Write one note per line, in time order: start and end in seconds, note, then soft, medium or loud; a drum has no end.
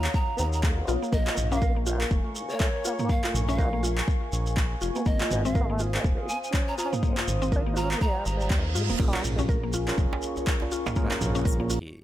0.00 1.09 C#5 medium
0.00 5.02 F5 medium
0.00 1.09 F#5 medium
0.00 0.12 A#5 medium
0.00 1.09 D#6 medium
0.04 clap medium
0.04 shekere soft
0.14 0.37 A#5 medium
0.14 kick loud
0.14 shekere soft
0.38 0.82 D#2 loud
0.38 0.48 A#5 medium
0.38 shekere medium
0.53 0.60 A#5 medium
0.53 shekere medium
0.63 0.71 G#4 medium
0.63 kick loud
0.63 clap medium
0.63 shekere soft
0.88 0.97 A#1 medium
0.88 0.96 F4 loud
0.88 shekere medium
1.02 1.11 A#3 medium
1.02 shekere medium
1.13 1.30 A#1 loud
1.13 1.26 A#3 medium
1.13 5.02 A#4 medium
1.13 1.49 D#5 medium
1.13 6.99 G#5 medium
1.13 5.02 C#6 medium
1.13 kick loud
1.13 shekere soft
1.27 1.36 F4 medium
1.27 clap medium
1.37 2.05 A#1 medium
1.37 mid tom medium
1.37 shekere medium
1.52 1.57 C#4 loud
1.52 1.73 F5 medium
1.52 shekere medium
1.62 1.75 A#4 loud
1.62 kick loud
1.62 shekere soft
1.76 1.85 A#3 medium
1.86 2.00 F4 medium
1.86 shekere loud
2.01 clap medium
2.01 shekere medium
2.11 2.20 F1 medium
2.11 kick loud
2.11 shekere soft
2.36 shekere medium
2.49 3.07 C#5 medium
2.49 shekere soft
2.60 kick loud
2.60 clap medium
2.60 shekere soft
2.85 2.98 F4 medium
2.85 shekere medium
2.99 3.05 A#3 medium
2.99 mid tom medium
2.99 shekere soft
3.09 3.22 A#3 medium
3.09 3.32 F5 medium
3.09 kick loud
3.09 shekere soft
3.24 3.33 F4 medium
3.24 clap medium
3.34 4.02 A#1 medium
3.34 mid tom medium
3.34 shekere medium
3.48 3.54 C#4 loud
3.48 3.83 F5 medium
3.48 shekere soft
3.59 3.72 A#4 loud
3.59 kick loud
3.59 shekere soft
3.73 3.82 A#3 medium
3.83 3.96 F4 medium
3.83 shekere medium
3.98 clap medium
3.98 shekere medium
4.08 kick loud
4.08 shekere soft
4.32 4.75 A#1 loud
4.32 shekere medium
4.47 shekere soft
4.57 kick loud
4.57 clap medium
4.57 shekere soft
4.81 4.91 F1 medium
4.81 4.95 F4 medium
4.81 shekere medium
4.96 5.01 A#3 medium
4.96 shekere medium
5.06 5.23 G#1 loud
5.06 5.19 A#3 medium
5.06 8.96 C5 medium
5.06 5.42 D#5 medium
5.06 8.96 F5 medium
5.06 8.96 D#6 medium
5.06 kick loud
5.06 shekere soft
5.21 5.30 F4 medium
5.21 clap medium
5.31 5.98 G#1 medium
5.31 mid tom medium
5.31 shekere medium
5.45 5.51 C4 loud
5.45 5.66 F5 medium
5.45 shekere soft
5.55 5.68 A#4 loud
5.55 kick loud
5.55 shekere soft
5.70 5.79 A#3 medium
5.79 5.93 F4 medium
5.79 shekere medium
5.94 clap medium
5.94 shekere soft
6.04 6.13 D#1 medium
6.04 kick loud
6.04 shekere soft
6.29 6.38 G#5 medium
6.29 shekere medium
6.43 6.50 G#5 medium
6.43 shekere soft
6.54 kick loud
6.54 clap medium
6.54 shekere soft
6.68 6.75 A#5 medium
6.78 6.91 F4 medium
6.78 6.87 A#5 medium
6.78 shekere medium
6.93 6.98 A#3 medium
6.93 mid tom medium
6.93 shekere soft
7.03 7.16 A#3 medium
7.03 8.98 A#5 medium
7.03 kick loud
7.03 mid tom medium
7.03 shekere soft
7.17 7.26 F4 medium
7.17 clap medium
7.28 7.95 G#1 medium
7.28 mid tom medium
7.28 shekere medium
7.42 7.47 C4 loud
7.42 shekere medium
7.52 7.65 A#4 loud
7.52 kick loud
7.52 shekere soft
7.66 7.76 A#3 medium
7.76 7.90 F4 medium
7.76 7.99 A#5 medium
7.76 shekere medium
7.91 clap medium
7.91 shekere soft
8.01 8.24 A#5 medium
8.01 kick loud
8.01 reverse cymbal medium
8.01 shekere soft
8.26 8.50 G#1 loud
8.26 8.35 A#5 medium
8.26 shekere medium
8.40 8.47 A#5 medium
8.40 shekere soft
8.50 8.76 D#2 loud
8.50 kick loud
8.50 clap medium
8.50 shekere soft
8.75 8.91 G#2 medium
8.75 8.88 F4 medium
8.75 shekere medium
8.89 8.96 D#1 medium
8.89 8.95 A#3 medium
8.89 shekere soft
9.00 9.17 A#1 medium
9.00 9.13 A#3 medium
9.00 9.84 C#4 medium
9.00 9.84 F4 medium
9.00 9.84 G#4 medium
9.00 11.79 A#4 medium
9.00 9.84 A#4 medium
9.00 11.79 F5 medium
9.00 10.94 G#5 medium
9.00 11.79 C#6 medium
9.00 kick loud
9.00 crash medium
9.00 shekere soft
9.13 9.23 F4 medium
9.13 clap medium
9.13 djembe slap loud
9.13 djembe tone medium
9.24 9.92 A#1 medium
9.24 mid tom medium
9.24 shekere medium
9.38 9.44 C#4 loud
9.38 djembe tone medium
9.38 shekere medium
9.49 9.62 A#4 loud
9.49 kick loud
9.49 shekere soft
9.63 9.72 A#3 medium
9.73 9.87 F4 medium
9.73 djembe tone medium
9.73 shekere medium
9.88 10.94 C#4 medium
9.88 10.94 F4 medium
9.88 10.94 G#4 medium
9.88 10.94 A#4 medium
9.88 clap medium
9.88 shekere soft
9.98 10.07 F1 medium
9.98 kick loud
9.98 djembe tone medium
9.98 shekere soft
10.13 djembe slap medium
10.22 shekere medium
10.37 djembe tone medium
10.37 shekere medium
10.47 kick loud
10.47 clap medium
10.47 shekere soft
10.62 djembe tone medium
10.72 10.85 F4 medium
10.72 shekere medium
10.86 10.92 A#3 medium
10.86 mid tom medium
10.86 djembe slap loud
10.86 shekere soft
10.96 11.09 A#3 medium
10.96 11.79 C#4 loud
10.96 11.79 F4 medium
10.96 11.79 G#4 medium
10.96 11.79 A#4 loud
10.96 11.79 A#5 medium
10.96 kick loud
10.96 djembe tone medium
10.96 shekere soft
11.11 11.20 F4 medium
11.11 clap medium
11.11 djembe slap loud
11.21 11.79 A#1 medium
11.21 mid tom medium
11.21 djembe tone medium
11.21 shekere medium
11.35 11.41 C#4 loud
11.35 shekere medium
11.45 11.58 A#4 loud
11.45 kick loud
11.45 shekere soft
11.60 11.69 A#3 medium
11.60 djembe tone medium
11.70 11.79 F4 medium
11.70 shekere loud